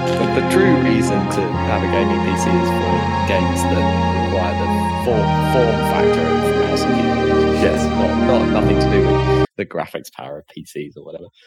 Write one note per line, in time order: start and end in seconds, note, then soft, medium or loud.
0.00 1.50 F2 soft
0.00 0.63 C3 soft
0.00 1.54 F3 soft
0.00 0.18 G#3 soft
0.00 1.32 G#3 soft
0.00 0.42 C4 soft
0.00 1.49 C4 medium
0.00 0.43 F4 soft
0.00 1.09 F4 medium
0.00 0.20 G#4 soft
0.00 0.65 C5 soft
0.00 1.49 C5 medium
0.00 1.49 F5 soft
0.00 1.50 G#5 medium
0.18 0.90 G#3 soft
0.18 0.87 G#4 soft
0.43 1.10 C4 soft
0.63 1.35 C3 soft
0.63 1.58 C5 medium
0.88 2.21 G#4 soft
1.07 1.52 G#3 soft
1.07 1.58 C4 soft
1.07 1.53 D#4 medium
1.53 3.28 F2 soft
1.53 5.06 F2 medium
1.53 3.34 F3 soft
1.53 1.98 C#4 medium
1.53 2.85 F4 medium
1.53 5.06 C#5 medium
1.53 5.06 G#5 medium
1.53 5.06 A#5 soft
1.78 3.11 G#3 soft
1.98 2.70 G#3 soft
1.98 2.43 G#3 soft
1.98 3.79 A#4 soft
2.22 2.66 G#4 soft
2.43 3.15 F3 soft
2.43 3.33 A#3 medium
2.43 5.15 C#6 soft
2.68 4.01 G#4 soft
2.88 5.15 C#3 soft
2.88 3.59 G#3 soft
2.88 3.33 C4 medium
3.13 4.89 G#3 soft
3.34 4.04 F3 soft
3.34 5.15 F3 soft
3.34 3.78 C4 soft
3.34 4.66 C#4 medium
3.58 4.66 C#4 soft
3.79 4.48 G#3 soft
3.79 4.21 A#3 medium
3.79 5.56 A#4 soft
4.02 4.45 G#4 soft
4.21 4.92 F3 soft
4.21 5.11 G#3 medium
4.21 5.15 C#5 soft
4.46 5.15 G#4 soft
4.65 5.10 G#3 soft
4.65 5.15 C#4 soft
4.90 5.15 G#3 soft
5.10 8.61 D#2 medium
5.10 6.82 D#2 medium
5.10 6.87 D#3 soft
5.10 5.98 G3 soft
5.10 5.94 A#4 medium
5.10 8.57 D#5 medium
5.10 8.57 G5 medium
5.10 8.58 G5 medium
5.35 9.25 A#3 soft
5.56 6.25 G3 soft
5.56 7.30 A#4 soft
5.79 6.20 G4 soft
5.98 6.68 A#2 soft
5.98 6.42 A#3 medium
5.98 6.85 G#4 medium
5.98 7.73 D#5 soft
6.22 7.51 G4 soft
6.43 7.12 G3 soft
6.43 7.74 C4 medium
6.43 7.08 D#4 soft
6.86 7.57 A#2 soft
6.86 8.39 D#3 soft
6.86 7.95 G4 medium
7.10 8.17 D#4 soft
7.30 8.00 G3 soft
7.30 8.65 A#4 soft
7.52 7.95 G4 soft
7.74 8.44 A#2 soft
7.74 8.60 A#3 medium
7.74 9.45 D#5 soft
7.97 8.18 D#4 medium
7.97 9.45 G4 soft
8.17 8.61 G3 soft
8.17 9.04 D#4 soft
8.17 8.61 F4 medium
8.41 9.45 D#3 soft
8.61 9.45 C2 medium
8.61 9.45 C3 medium
8.61 9.05 C4 medium
8.61 9.45 G4 medium
8.61 9.45 D#5 medium
8.61 9.45 G5 medium
8.84 9.45 C4 soft
9.05 9.45 G3 soft
9.05 9.45 D#4 soft
9.05 9.45 D#4 medium
9.27 9.45 C5 medium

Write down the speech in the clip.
But the true reason to have a gaming PC is for games that require the for- form factor of mouse and keyboard. shared, Yes. Not not nothing to do with the graphics power of PCs or whatever.